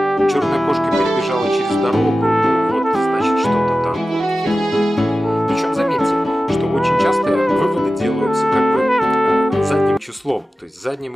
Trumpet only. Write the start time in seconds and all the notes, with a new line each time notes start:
Already playing: G4
0.19 G4
0.31 F#4
0.42 E4
2.23 A4
2.71 B4
2.84 A4
2.95 G4
3.21 A4
3.44 B4
5.25 A4
5.76 C#5
5.88 B4
5.99 A4
6.26 A4
6.75 B4
7.23 D5
7.35 C5
7.47 B4
7.75 B4
8.21 B4
8.27 A4
8.77 C5
8.88 B4
8.99 A4
9.50 G4